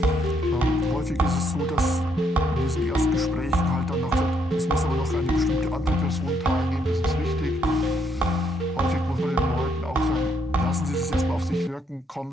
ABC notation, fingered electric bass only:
X:1
M:12/8
L:1/8
Q:3/8=103
K:Fmix
V:1 name="Fingered electric bass" clef=bass
E,,3 B,,,3 F,,3 F,,2 F, | E,,3 B,,,3 F,,3 F,,2 F, | E,,3 B,,,3 F,,3 F,,2 F,, | E,,3 B,,,3 F,,3 F,,2 F, |
E,,3 B,,,3 F,,3 F,,2 F, |]